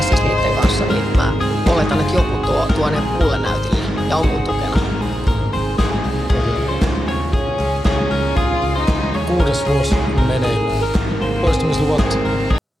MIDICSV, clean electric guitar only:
0, 0, Header, 1, 2, 480
1, 0, Start_track
1, 0, Key_signature, -5, "major"
1, 0, Tempo, 516351
1, 111, Time_signature, 4, 2, 24, 8
1, 11696, End_track
2, 0, Start_track
2, 0, Title_t, "Clean electric guitar"
2, 0, Program_c, 0, 27
2, 0, Note_on_c, 0, 70, 83
2, 113, Note_off_c, 0, 70, 0
2, 123, Note_on_c, 0, 68, 101
2, 353, Note_off_c, 0, 68, 0
2, 357, Note_on_c, 0, 72, 78
2, 803, Note_off_c, 0, 72, 0
2, 840, Note_on_c, 0, 70, 76
2, 1284, Note_off_c, 0, 70, 0
2, 1306, Note_on_c, 0, 68, 77
2, 1756, Note_off_c, 0, 68, 0
2, 1781, Note_on_c, 0, 65, 63
2, 2021, Note_off_c, 0, 65, 0
2, 2025, Note_on_c, 0, 66, 89
2, 2263, Note_off_c, 0, 66, 0
2, 2263, Note_on_c, 0, 68, 80
2, 2500, Note_off_c, 0, 68, 0
2, 2504, Note_on_c, 0, 70, 72
2, 2742, Note_off_c, 0, 70, 0
2, 2745, Note_on_c, 0, 68, 67
2, 2980, Note_off_c, 0, 68, 0
2, 2984, Note_on_c, 0, 70, 81
2, 3212, Note_off_c, 0, 70, 0
2, 3216, Note_on_c, 0, 72, 70
2, 3466, Note_off_c, 0, 72, 0
2, 3466, Note_on_c, 0, 70, 75
2, 3693, Note_off_c, 0, 70, 0
2, 3696, Note_on_c, 0, 68, 69
2, 3934, Note_on_c, 0, 66, 90
2, 3938, Note_off_c, 0, 68, 0
2, 4172, Note_on_c, 0, 68, 76
2, 4177, Note_off_c, 0, 66, 0
2, 4412, Note_off_c, 0, 68, 0
2, 4416, Note_on_c, 0, 70, 60
2, 4663, Note_off_c, 0, 70, 0
2, 4663, Note_on_c, 0, 68, 66
2, 4901, Note_off_c, 0, 68, 0
2, 4906, Note_on_c, 0, 70, 67
2, 5140, Note_off_c, 0, 70, 0
2, 5143, Note_on_c, 0, 72, 71
2, 5372, Note_off_c, 0, 72, 0
2, 5376, Note_on_c, 0, 68, 69
2, 5829, Note_off_c, 0, 68, 0
2, 5854, Note_on_c, 0, 68, 75
2, 6196, Note_off_c, 0, 68, 0
2, 6215, Note_on_c, 0, 72, 62
2, 6556, Note_off_c, 0, 72, 0
2, 6582, Note_on_c, 0, 73, 70
2, 6813, Note_off_c, 0, 73, 0
2, 6817, Note_on_c, 0, 68, 76
2, 7271, Note_off_c, 0, 68, 0
2, 7304, Note_on_c, 0, 68, 75
2, 7536, Note_off_c, 0, 68, 0
2, 7540, Note_on_c, 0, 70, 68
2, 7781, Note_off_c, 0, 70, 0
2, 7785, Note_on_c, 0, 68, 86
2, 8122, Note_off_c, 0, 68, 0
2, 8140, Note_on_c, 0, 72, 62
2, 8480, Note_off_c, 0, 72, 0
2, 8504, Note_on_c, 0, 73, 66
2, 8736, Note_off_c, 0, 73, 0
2, 8739, Note_on_c, 0, 70, 73
2, 8982, Note_off_c, 0, 70, 0
2, 8985, Note_on_c, 0, 68, 67
2, 9217, Note_off_c, 0, 68, 0
2, 9228, Note_on_c, 0, 68, 71
2, 9465, Note_on_c, 0, 70, 72
2, 9467, Note_off_c, 0, 68, 0
2, 9705, Note_off_c, 0, 70, 0
2, 9709, Note_on_c, 0, 68, 81
2, 10046, Note_off_c, 0, 68, 0
2, 10065, Note_on_c, 0, 70, 65
2, 10405, Note_off_c, 0, 70, 0
2, 10427, Note_on_c, 0, 72, 68
2, 10663, Note_on_c, 0, 68, 72
2, 10667, Note_off_c, 0, 72, 0
2, 11117, Note_off_c, 0, 68, 0
2, 11149, Note_on_c, 0, 68, 74
2, 11385, Note_off_c, 0, 68, 0
2, 11389, Note_on_c, 0, 70, 63
2, 11620, Note_off_c, 0, 70, 0
2, 11623, Note_on_c, 0, 68, 85
2, 11696, Note_off_c, 0, 68, 0
2, 11696, End_track
0, 0, End_of_file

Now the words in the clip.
siis niiden kanssa, niin mä oletan, että joku tuo, tuo ne mulle näytille ja on mun tukena. Joo, se on hieno. Kuudes vuosi meneillään. Mm. Poistumisluvat